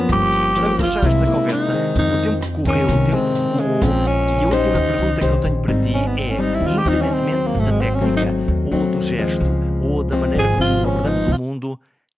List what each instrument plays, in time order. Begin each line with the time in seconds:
Already playing: nylon-string guitar F3 A#3 C#4, tenor saxophone B3
0.09 upright bass G1, nylon-string guitar G2, tenor saxophone G4, kick, cross-stick, closed hi-hat
0.33 closed hi-hat
0.56 nylon-string guitar F3 A#3 C#4, closed hi-hat
0.79 tenor saxophone F4, kick, cross-stick, closed hi-hat
1.02 upright bass C2, nylon-string guitar C3 G#3 A#3 E4, kick, closed hi-hat
1.07 tenor saxophone E4
1.26 nylon-string guitar G#3 A#3 E4, closed hi-hat
1.49 tenor saxophone D#4, cross-stick, closed hi-hat
1.72 nylon-string guitar D#3 G#3 C4, closed hi-hat
1.96 upright bass F2, nylon-string guitar F2, tenor saxophone D#4, kick, closed hi-hat
2.19 closed hi-hat
2.42 cross-stick, closed hi-hat
2.65 nylon-string guitar D#3 G#3, tenor saxophone C#4, kick, closed hi-hat
2.89 upright bass C2, nylon-string guitar C3, kick, cross-stick, closed hi-hat
3.12 nylon-string guitar D#3 G#3 C4, tenor saxophone C4, closed hi-hat
3.35 closed hi-hat
3.58 tenor saxophone G#3, closed hi-hat
3.81 upright bass A#1, nylon-string guitar A#2 F3 G#3 C#4, tenor saxophone C4, kick, cross-stick, closed hi-hat
4.05 tenor saxophone C#4, closed hi-hat
4.28 closed hi-hat
4.51 nylon-string guitar C#4 G4 C5, tenor saxophone D#4, cross-stick, closed hi-hat
4.75 upright bass D#2, nylon-string guitar D#3, kick, closed hi-hat
4.98 upright bass C#2, closed hi-hat
5.21 upright bass C2, nylon-string guitar C#4 G4 C5, cross-stick, closed hi-hat
5.44 upright bass A#1, closed hi-hat
5.68 upright bass G#1, nylon-string guitar G#2 G3 C4 D#4
5.94 tenor saxophone C#4
6.07 tenor saxophone B3
6.18 tenor saxophone C4
6.30 tenor saxophone C#4
6.38 nylon-string guitar G3 C4 D#4, tenor saxophone D#4
6.54 tenor saxophone E4
6.60 upright bass D#2, nylon-string guitar D#3
6.67 tenor saxophone F4
6.78 tenor saxophone G4
6.85 upright bass D#2, nylon-string guitar G3 C4 D#4, tenor saxophone D#4
7.01 tenor saxophone C#4
7.13 tenor saxophone C4
7.32 nylon-string guitar F#3 C4
7.47 tenor saxophone A#3
7.55 upright bass G#1, nylon-string guitar G#2
7.59 tenor saxophone A3
7.71 tenor saxophone G#3
7.81 tenor saxophone C4
7.94 tenor saxophone C#4
8.01 nylon-string guitar F#3 A3 C4
8.05 tenor saxophone C4
8.17 tenor saxophone D#4
8.48 upright bass D#2, nylon-string guitar D#3
8.71 upright bass D#2, nylon-string guitar F#3 A3 C4
9.18 nylon-string guitar F3 G#3 C4
9.40 upright bass C#2, nylon-string guitar C#3
10.12 nylon-string guitar F3 G#3 C4
10.35 upright bass G#1, nylon-string guitar G#2
10.39 tenor saxophone G#4
10.57 upright bass G#1, nylon-string guitar F3 G#3 C4, tenor saxophone F4
10.85 tenor saxophone C#4
11.04 nylon-string guitar F3 B3, tenor saxophone D#4
11.28 upright bass C#2, nylon-string guitar C#3
11.32 tenor saxophone F4